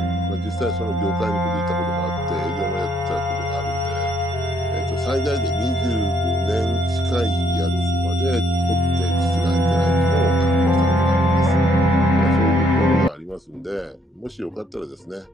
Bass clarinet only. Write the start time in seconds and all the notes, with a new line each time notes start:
0.56 F3
2.18 C#3
4.33 C3
4.85 C3
9.08 E3
10.67 F3
11.47 E3
12.80 F3